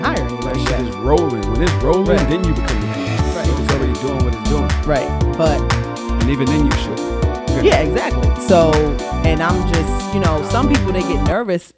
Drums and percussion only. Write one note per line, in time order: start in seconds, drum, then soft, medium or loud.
0.04 closed hi-hat soft
0.17 closed hi-hat medium
0.29 closed hi-hat soft
0.42 closed hi-hat medium
0.54 closed hi-hat soft
0.67 clap loud
0.67 closed hi-hat medium
0.80 closed hi-hat soft
0.92 closed hi-hat soft
1.18 closed hi-hat medium
1.30 closed hi-hat soft
1.43 closed hi-hat medium
1.55 closed hi-hat soft
1.68 clap loud
1.68 closed hi-hat medium
1.81 closed hi-hat soft
1.93 closed hi-hat medium
2.06 closed hi-hat soft
2.18 clap medium
2.18 closed hi-hat medium
2.31 closed hi-hat soft
2.44 closed hi-hat medium
2.56 closed hi-hat soft
2.69 clap loud
2.69 closed hi-hat medium
2.81 closed hi-hat soft
2.94 closed hi-hat soft
3.07 closed hi-hat soft
3.19 kick loud
3.19 closed hi-hat loud
3.19 crash loud
3.32 closed hi-hat soft
3.44 kick medium
3.44 open hi-hat loud
3.57 closed hi-hat soft
3.70 kick loud
3.70 clap loud
3.70 closed hi-hat loud
3.82 closed hi-hat soft
3.95 open hi-hat medium
4.07 closed hi-hat soft
4.20 kick loud
4.20 closed hi-hat loud
4.33 closed hi-hat soft
4.45 open hi-hat loud
4.45 high conga medium
4.58 closed hi-hat soft
4.71 kick loud
4.71 clap loud
4.71 closed hi-hat loud
4.83 closed hi-hat soft
4.96 open hi-hat medium
5.21 kick loud
5.21 closed hi-hat medium
5.33 closed hi-hat soft
5.46 kick medium
5.46 open hi-hat loud
5.46 high conga medium
5.59 closed hi-hat soft
5.71 kick loud
5.71 clap loud
5.71 closed hi-hat loud
5.84 closed hi-hat soft
5.96 open hi-hat medium
6.09 closed hi-hat soft
6.22 kick loud
6.22 clap medium
6.22 closed hi-hat medium
6.34 closed hi-hat soft
6.47 open hi-hat loud
6.59 closed hi-hat soft
6.72 kick loud
6.72 clap loud
6.72 closed hi-hat medium
6.85 closed hi-hat soft
6.97 open hi-hat medium
7.22 kick loud
7.22 closed hi-hat medium
7.35 closed hi-hat soft
7.48 kick medium
7.48 open hi-hat loud
7.60 closed hi-hat soft
7.73 kick loud
7.73 clap loud
7.73 closed hi-hat medium
7.86 closed hi-hat soft
7.98 open hi-hat medium
8.11 closed hi-hat soft
8.23 kick loud
8.23 closed hi-hat medium
8.36 closed hi-hat soft
8.48 open hi-hat loud
8.48 high conga medium
8.61 closed hi-hat soft
8.74 kick loud
8.74 clap loud
8.74 closed hi-hat medium
8.86 closed hi-hat soft
8.99 open hi-hat medium
9.24 kick loud
9.24 closed hi-hat medium
9.37 closed hi-hat soft
9.49 kick medium
9.49 open hi-hat loud
9.49 high conga medium
9.62 closed hi-hat soft
9.75 kick loud
9.75 clap loud
9.75 closed hi-hat medium
9.87 closed hi-hat soft
10.00 open hi-hat medium
10.13 closed hi-hat soft
10.25 kick loud
10.25 clap medium
10.25 closed hi-hat medium
10.38 closed hi-hat soft
10.50 open hi-hat loud
10.63 closed hi-hat soft
10.63 high conga medium
10.75 kick loud
10.75 clap loud
10.75 closed hi-hat medium
10.88 closed hi-hat soft
11.01 open hi-hat medium
11.26 kick loud
11.26 closed hi-hat medium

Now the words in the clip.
hire anybody That shit yet. is rolling. When it's rolling, Right. then you become become that. Right. When it's already doing what it's doing, right. But and even then you shouldn't. But go ahead. Yeah, exactly. So, and I'm just, you know, some people they get nervous